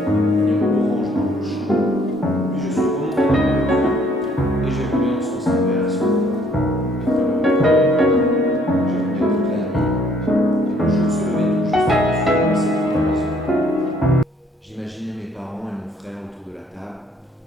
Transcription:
grand piano
0.07 G#2
0.61 G#3 B3 F#4
1.16 G2
1.69 G3 A3 B3 F4
2.23 F#2
2.76 A3 E4 F#4
3.17 C#4 F#4 A4 C#5
3.29 C#2 C#3
3.34 D#4 D#5
3.69 C#4 F#4 A4 C#5
3.84 A3 E4 F#4
4.38 C#2
4.91 B3 C#4 E4
5.46 F#2 A#3
6.00 G#3 A#3 E4 F#4
6.54 B1
7.06 A#3 B3 C#4 D#4
7.44 C#4 F#4 A#4 C#5
7.60 F#1 B4
7.64 D#4 A#4 D#5
7.98 C#4 F#4 A#4 C#5
8.14 A#3 B3 C#4 D#4
8.68 F#2
9.20 F#3 G#3 A3 E4
9.75 B1
10.27 G#3 A3 B3 C#4 D#4
10.79 E2 G#3
11.33 E3 G#3 D#4
11.73 F#4 F#5
11.87 B1 G#4 D#5 E5 G#5
12.27 E4 G#4 B4 E5
12.41 E3 G#3 D#4
12.95 D#2
13.48 F#3 C#4 D#4 F4
14.01 C2 E3

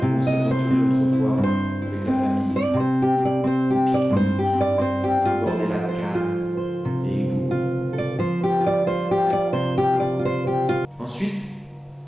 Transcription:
steel-string acoustic guitar
Already playing: C5
0.02 C3 E4
0.27 D#5
0.45 E4
0.51 C5
0.71 C4
1.13 E4
1.37 G2
1.44 C5
1.82 E4
2.07 C4
2.50 E4
2.56 D5
2.74 C3
2.80 C5
3.02 G4
3.18 C4
3.25 D5
3.44 C4 C5
3.71 G4
3.94 D5
4.10 G2
4.17 C5
4.39 G4
4.53 C4
4.61 D5
4.79 C4 C5
5.04 G4
5.22 C4 F4
5.46 F3 F4 A4 C5
5.89 C5
6.15 F4
6.57 C5
6.85 C3
7.51 F4
7.93 A4
7.98 D5
8.19 F3 C5
8.44 G4
8.60 F4
8.67 D5
8.87 F4 C5
9.11 G4
9.26 F4
9.33 D5
9.53 C3 C5
9.78 G4
9.93 F4
10.00 D5
10.19 F4
10.25 C5
10.47 G4
10.69 F4

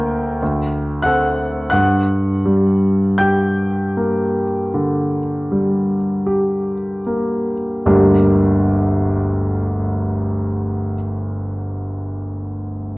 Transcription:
grand piano
Already playing: D2 A#3 A#4 G5 G6
0.43 D2
1.03 C4 A4 F#5 F#6
1.70 G2 F#5 F#6
2.46 G3
3.18 G4 G5 G6
3.97 A#3
4.74 D3
5.51 G3
6.26 G4
7.06 A#3
7.86 G1 D2 G3 A#3 D4 G4

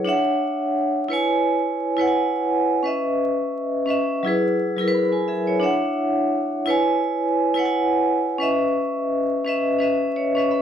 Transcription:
vibraphone
0.05 D4 C#5 E5
0.09 F#5
1.09 E4 B4 C#5
1.13 G#5
1.97 E4 B4 C#5
2.01 F#5
2.08 G#5
2.83 C#4 B4 D#5
2.87 E5
3.86 C#4 B4 D#5
3.90 E5
4.23 F#3 E4 G#4
4.27 B4
4.77 F#3 E4 G#4
4.81 A#4
4.88 B4
4.94 B5
5.12 B4 G#5
5.28 G#4 E5
5.47 E4 C#5
5.60 D4 C#5 E5
5.64 F#5
6.66 E4 B4 C#5
6.70 G#5
7.54 E4 B4 C#5
7.59 F#5
7.65 G#5
8.38 C#4 B4 D#5
8.43 E5
9.45 C#4 B4 D#5
9.49 E5
9.79 C#4 B4 D#5
9.83 E5
10.16 C#5
10.35 C#4 B4 D#5
10.40 E5
10.51 D#5 E5 B5

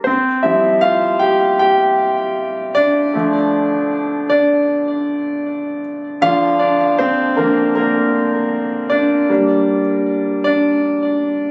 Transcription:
grand piano
0.04 C4 C5
0.43 F3 G3 C4 E4 E5
0.81 F4 F5
1.19 G4 G5
1.59 G4 G5
2.75 D4 D5
3.14 D3 F3 A3
4.30 D4 D5
6.21 D3 F3 D4 F4 F5
6.59 D4 D5
6.99 C4 C5
7.37 D3 F3 A#3 D4 A#4
7.75 A#3 A#4
8.90 D4 D5
9.30 G3 A#3 D4
10.44 D4 D5

